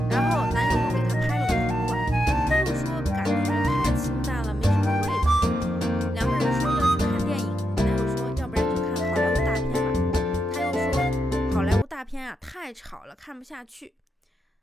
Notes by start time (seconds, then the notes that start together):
Already playing: A#1 D#3
0.10 F#3 A#3 D#4, cross-stick, closed hi-hat
0.14 G5
0.31 closed hi-hat
0.35 A5
0.50 A#1 A#5, kick, closed hi-hat
0.70 A#1 D#3 F#3 A#3 D#4, kick, cross-stick, closed hi-hat
0.76 A5
0.89 A#1, closed hi-hat
0.93 C5
1.09 closed hi-hat
1.14 D#5
1.29 F#5, closed hi-hat
1.48 A#1 D#3 F#3 A#3 D#4 F5, kick, cross-stick, closed hi-hat
1.68 A5, closed hi-hat
1.88 closed hi-hat
1.93 A#5
2.07 A#1, kick, closed hi-hat
2.12 G#5
2.27 C2 C3 D#3 A#3 D4, kick, cross-stick, closed hi-hat
2.32 A5
2.46 C2 D#5, closed hi-hat
2.66 D#3 A#3 D4, cross-stick, closed hi-hat
2.85 closed hi-hat
3.05 G2, kick, closed hi-hat
3.10 G5
3.25 D#3 A#3 D4 F5, cross-stick, closed hi-hat
3.45 closed hi-hat
3.49 A#5
3.64 C2 C6, kick, closed hi-hat
3.84 C2 C3 D#3 A#3 D4, kick, cross-stick, closed hi-hat
4.03 C2, closed hi-hat
4.24 closed hi-hat
4.44 closed hi-hat
4.63 G2 D#3 A#3 D4, kick, cross-stick, closed hi-hat
4.67 A5
4.83 G5, closed hi-hat
5.03 closed hi-hat
5.08 C6
5.22 D#2 D6, kick, closed hi-hat
5.42 F2 D#3 A#3 C4, kick, cross-stick, closed hi-hat
5.61 F2, closed hi-hat
5.81 D#3 A#3 C4, cross-stick, closed hi-hat
6.01 closed hi-hat
6.20 C2 C3 D#3 A#3 C4, kick, closed hi-hat
6.26 C6
6.40 D#3 A#3 C4 A#5, cross-stick, closed hi-hat
6.60 closed hi-hat
6.65 D#6
6.80 F2 D#6, kick, closed hi-hat
6.99 G2 F3 A#3 D4, kick, cross-stick, closed hi-hat
7.18 G2, closed hi-hat
7.38 closed hi-hat
7.58 closed hi-hat
7.77 C2 C3 G3 A#3 E4, kick, cross-stick, closed hi-hat
7.97 closed hi-hat
8.17 closed hi-hat
8.36 E2, kick, closed hi-hat
8.55 F2 F3 C4 D4 A4, kick, cross-stick, closed hi-hat
8.75 F2, closed hi-hat
8.96 E5, cross-stick, closed hi-hat
9.15 C4 D4 A4 D5, closed hi-hat
9.35 C2 C3 E5, kick, closed hi-hat
9.55 cross-stick, closed hi-hat
9.74 C4 D4 A4, closed hi-hat
9.94 F2, kick, closed hi-hat
10.13 F2 F3 C4 D4 A4, kick, cross-stick, closed hi-hat
10.33 F2, closed hi-hat
10.53 closed hi-hat
10.58 F5
10.73 C4 D4 A4 E5, closed hi-hat
10.92 C2 C3, kick, cross-stick, closed hi-hat
10.96 F5
11.12 closed hi-hat
11.31 C4 D4 A4, closed hi-hat
11.51 F2, kick, closed hi-hat
11.71 G2 G3 A#3 F4 A4, kick, cross-stick, closed hi-hat